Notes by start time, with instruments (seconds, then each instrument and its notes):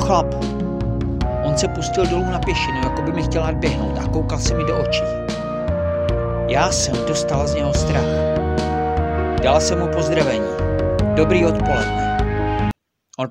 Already playing: grand piano C#3 G#3 C#4 F4, analog synth pad C#3 C#4 F4 G#4, soft synth lead C#5
0.00 fingered electric bass B1
0.40 grand piano G#3 C#4 F4, snare
0.60 high tom
0.80 fingered electric bass A#1, mid tom
1.01 floor tom
1.21 fingered electric bass B1, grand piano B2, analog synth pad D#3 B3, soft synth lead D#5, kick, floor tom
1.64 soft synth lead F5
2.01 fingered electric bass B1, soft synth lead F#5, snare
2.43 soft synth lead A#5, kick, floor tom
2.83 grand piano B3 C#4 D#4, kick, floor tom
3.23 fingered electric bass B1
3.44 floor tom
3.64 fingered electric bass C#2, grand piano B3 C#4 D#4, snare
4.05 fingered electric bass G#1, floor tom
4.46 fingered electric bass A#1, analog synth pad D3 F3 A#3, grand piano A#3, soft synth lead D5, kick, floor tom
4.89 soft synth lead D#5
5.29 snare
5.68 fingered electric bass F2, soft synth lead D5, floor tom
6.09 fingered electric bass A#1, grand piano F4 A#4 D5, kick, floor tom
6.71 floor tom
6.93 grand piano F4 A#4 D5, soft synth lead D5, snare
7.34 fingered electric bass D2, soft synth lead D5, floor tom
7.75 fingered electric bass D#2, analog synth pad D#3 A#3 D#4 F#4, grand piano D#3, soft synth lead D#5, kick, floor tom, crash
7.97 grand piano A#3
8.17 grand piano D#4
8.36 fingered electric bass D#2, grand piano F#4, soft synth lead F#5, floor tom
8.57 grand piano D#4, snare
8.77 grand piano A#4
8.97 fingered electric bass D#2, grand piano D#4, soft synth lead F5, floor tom
9.18 grand piano F#4
9.38 fingered electric bass D#2, grand piano A#3, soft synth lead D#5, kick, floor tom
9.59 grand piano A#4
9.79 grand piano D#4
9.99 grand piano F#4
10.19 grand piano D#4, soft synth lead C#5, snare
10.39 grand piano A#4
10.59 fingered electric bass F#1, grand piano D#4, floor tom
10.79 grand piano F#4, floor tom
10.99 fingered electric bass G#1, grand piano G#3, analog synth pad G#3 C4 D#4, soft synth lead D#5, kick, floor tom
11.19 grand piano D#4
11.39 grand piano G#4
11.59 fingered electric bass G#1, grand piano D#4, soft synth lead F#5, floor tom
11.79 grand piano G#4, snare
11.99 grand piano G#3
12.19 fingered electric bass G#1, grand piano G#4, soft synth lead G#5, kick, floor tom
12.39 grand piano D#4
12.59 fingered electric bass G#1, grand piano G#3, soft synth lead G#5, floor tom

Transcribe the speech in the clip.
chlap. On se pustil dolů na pěšinu, jako by mi chtěl nadběhnout a koukal se mi do očí. Já jsem dostal z něho strach. Dala jsem mu pozdravení. Dobrý odpoledne. On